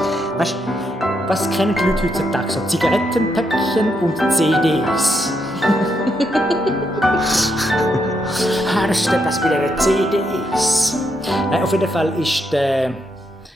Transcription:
Already playing: B1 B2 G3 D4 G4 D5 E5 F#5 B5 D6 E6 F#6
0.32 B2
0.67 C2
1.01 G2 E5 C6 E6
1.40 G3 E4 G4
1.76 G3 C6 G6 C7
2.15 G3 E4 G4
2.49 G2
2.81 E2 B5 B6
3.18 E3
3.51 G3 C4 G4 A5 A6
3.87 G3
4.19 G3 C4 G4 G5 E6 G6
4.52 E3 F#5 F#6
4.83 C#2 E6
4.88 E5 C#6
5.26 C#3
5.62 G3 A#3 G4 A5 E6 A6
5.99 G3
6.33 G3 A#3 G4 G5 E6 G6
6.69 C#3
7.02 D2 F#5 D6 F#6
7.38 A2
7.70 F#3 A3 A4 A5 F#6 A6
8.05 F#3
8.39 F#3 A3 A4
8.74 A2
9.05 E2 G5 E6 G6
9.42 E3 F#5 F#6
9.78 G3 C4 G4 E5 C6 E6
10.16 G3
10.52 D2 A4 F#5 A5
10.92 C4 D4
11.27 G2 G3 B3 D4 B5
11.32 B4 G5

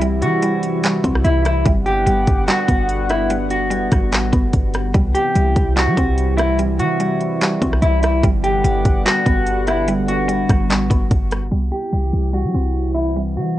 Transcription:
Already playing: C2 C3 E3 G3 C4 E4
0.01 G3, closed hi-hat
0.22 E3 F#4, closed hi-hat
0.42 G3, closed hi-hat
0.63 closed hi-hat
0.84 G3, clap, closed hi-hat
1.04 C2 C4, kick, closed hi-hat
1.15 cross-stick
1.25 C2 E4, closed hi-hat
1.45 E4, cross-stick, closed hi-hat
1.66 G1 D3 G3 B3 F#5, kick, closed hi-hat
1.86 G4, closed hi-hat
2.06 G1 G3, closed hi-hat
2.27 G1, kick, closed hi-hat
2.48 G3 F#4, clap, closed hi-hat
2.68 G1 B3, kick, closed hi-hat
2.89 closed hi-hat
3.10 E4, cross-stick, closed hi-hat
3.30 G3, closed hi-hat
3.51 F#4, closed hi-hat
3.70 G3, closed hi-hat
3.92 G1, kick, cross-stick, closed hi-hat
4.12 A1 G3, clap, closed hi-hat
4.33 G1 B3, kick, closed hi-hat
4.53 G1, kick, closed hi-hat
4.74 cross-stick, closed hi-hat
4.94 C2 C3 E3 G3 E4, kick, closed hi-hat
5.15 G4, closed hi-hat
5.35 C2 G3, closed hi-hat
5.56 C2, kick, closed hi-hat
5.76 G3 F#4, clap, closed hi-hat
5.87 G3
5.97 C2 C4, kick, closed hi-hat
6.18 closed hi-hat
6.37 E4, cross-stick, closed hi-hat
6.59 G3, closed hi-hat
6.79 E3 F#4, closed hi-hat
7.00 G3, closed hi-hat
7.21 closed hi-hat
7.41 G3, clap, closed hi-hat
7.62 C2 C4, kick, closed hi-hat
7.73 cross-stick
7.82 C2 E4, closed hi-hat
8.03 E4, cross-stick, closed hi-hat
8.23 G1 D3 G3 B3 F#5, kick, closed hi-hat
8.44 G4, closed hi-hat
8.64 G1 G3, closed hi-hat
8.85 G1, kick, closed hi-hat
9.05 G3 F#4, clap, closed hi-hat
9.26 G1 B3, kick, closed hi-hat
9.46 closed hi-hat
9.67 E4, cross-stick, closed hi-hat
9.88 G3, closed hi-hat
10.08 F#4, closed hi-hat
10.28 G3, closed hi-hat
10.49 G1, kick, cross-stick, closed hi-hat
10.70 A1 G3, clap, closed hi-hat
10.90 G1 B3, kick, closed hi-hat
11.11 G1, kick, closed hi-hat
11.31 cross-stick, closed hi-hat
11.52 C2 C3 E3 G3 E4
11.72 G4
11.93 C2 G3
12.13 C2
12.33 G3 F#4
12.44 G3
12.55 C2 C4
12.95 E4
13.16 G3
13.37 E3 F#4

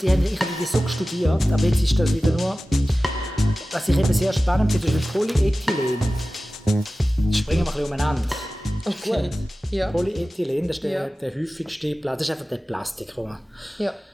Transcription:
0.07 C#2, kick, open hi-hat, shaker
0.26 open hi-hat, shaker
0.41 cross-stick, open hi-hat, shaker
0.60 shaker
0.74 open hi-hat, low conga, shaker
0.92 open hi-hat, shaker
1.07 open hi-hat, shaker
1.25 D#2
1.40 G#1, shaker
1.58 open hi-hat, shaker
1.72 kick, open hi-hat, shaker
1.91 G#1
2.06 open hi-hat, shaker
2.23 D#2, open hi-hat, low conga, shaker
2.39 open hi-hat, shaker
2.58 shaker
2.71 C#2, open hi-hat, shaker
2.89 kick, open hi-hat, shaker
3.04 kick, cross-stick, open hi-hat, shaker
3.24 shaker
3.38 G#1, open hi-hat, shaker
3.56 open hi-hat, shaker
3.71 open hi-hat, shaker
3.89 C#2
4.03 G#1, low conga, shaker
4.22 open hi-hat, shaker
4.36 kick, open hi-hat, shaker
4.54 G#1
4.69 open hi-hat, shaker
4.87 D#2, open hi-hat, low conga, shaker
5.02 open hi-hat, shaker
5.21 shaker
5.35 C#2, kick, open hi-hat, shaker
5.53 open hi-hat, shaker
5.68 cross-stick, open hi-hat, shaker
5.87 shaker
6.01 kick, open hi-hat, low conga, shaker
6.19 open hi-hat, shaker
6.34 open hi-hat, shaker
6.53 shaker
6.67 G#2, shaker
6.86 open hi-hat, shaker
7.00 kick, open hi-hat, shaker
7.18 G#1
7.33 open hi-hat, shaker
7.51 D#2, open hi-hat, shaker
7.66 open hi-hat, shaker
7.85 shaker
7.98 C#2, open hi-hat, shaker
8.17 kick, open hi-hat, shaker
8.32 cross-stick, open hi-hat, shaker
8.51 shaker
8.65 G#1, open hi-hat, shaker
8.83 open hi-hat, shaker
8.98 open hi-hat, shaker
9.16 C#2
9.31 G#1, shaker
9.49 open hi-hat, shaker
9.64 kick, open hi-hat, shaker
9.82 G#1
9.97 open hi-hat, shaker
10.15 D#2, open hi-hat, shaker
10.30 open hi-hat, shaker
10.49 shaker
10.63 C#2, kick, open hi-hat, shaker
10.81 open hi-hat, shaker
10.96 cross-stick, open hi-hat, shaker
11.15 shaker
11.29 kick, open hi-hat, shaker
11.47 open hi-hat, shaker
11.62 open hi-hat, shaker
11.80 D#2
11.95 G#1, shaker
12.13 open hi-hat, shaker

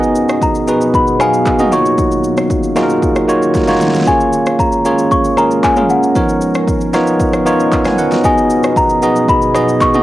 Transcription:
Already playing: B2 F#3 B3 D#4 F#4 G#4 D#5 G#5
0.03 shaker
0.15 shaker
0.29 cross-stick, shaker
0.42 A#5, kick, shaker
0.55 shaker
0.67 B3 D#4 F#4 G#4 B4, shaker
0.81 shaker
0.94 B5, kick, shaker
1.07 shaker
1.19 B3 D#4 F#4 G#4 F5 G#5, cross-stick, shaker
1.34 shaker
1.46 kick, clap, shaker
1.59 B3 D#4 F#4 G#4 D#5, mid tom, shaker
1.71 D#3 A#3 C#4 D#4 F4 F#4 C#5 F5 C#6, shaker
1.86 shaker
1.98 kick, shaker
2.12 shaker
2.24 shaker
2.37 cross-stick, shaker
2.50 kick, shaker
2.63 shaker
2.76 A#3 D#4 F4 F#4 G#4, cross-stick, snare, shaker
2.83 A#4
2.90 shaker
3.02 kick, shaker
3.16 cross-stick, shaker
3.28 A#3 D#4 F4 F#4 C#5, shaker
3.42 shaker
3.55 kick, snare, shaker
3.62 snare
3.68 A#3 D#4 F4 F#4 C#5, snare, shaker
3.75 snare
3.81 snare, shaker
3.88 snare
3.94 snare, shaker
4.01 snare
4.06 G#3 A#3 C#4 F4 G#4 A#4 C#5 G#5, kick, shaker
4.20 shaker
4.33 shaker
4.46 cross-stick, shaker
4.59 A#5, kick, shaker
4.72 shaker
4.85 A#3 C#4 F4 G#4 C#5, shaker
4.99 shaker
5.11 C#6, kick, shaker
5.25 shaker
5.37 A#3 C#4 F4 G#4 A#4 A#5, cross-stick, shaker
5.51 shaker
5.64 G#5, kick, clap, shaker
5.76 A#3 C#4 F4 G#4 A#4, mid tom, shaker
5.90 F#5, shaker
6.03 shaker
6.15 F3 B3 D#4 A#4 C#5, kick, shaker
6.29 shaker
6.41 shaker
6.55 cross-stick, shaker
6.68 kick, shaker
6.81 shaker
6.93 B3 D#4 F4 A#4 C#5, cross-stick, snare, shaker
7.07 shaker
7.20 kick, shaker
7.33 cross-stick, shaker
7.46 B3 D#4 F4 A#4 C#5, shaker
7.60 shaker
7.72 kick, clap, shaker
7.85 B4 G#5, cross-stick, snare, mid tom, shaker
7.98 A#4 F#5, shaker
8.12 F#4 D#5, snare, shaker
8.24 B2 F#3 B3 D#4 F#4 G#4 D#5 G#5, kick, shaker
8.38 shaker
8.50 shaker
8.64 cross-stick, shaker
8.76 A#5, kick, shaker
8.90 shaker
9.02 B3 D#4 F#4 G#4 D#5, shaker
9.16 shaker
9.29 B5, kick, shaker
9.42 shaker
9.54 B3 D#4 F#4 G#4 D#5, cross-stick, shaker
9.69 shaker
9.81 C#6, kick, clap, shaker
9.94 B3 D#4 F#4 G#4 D#5, mid tom, shaker

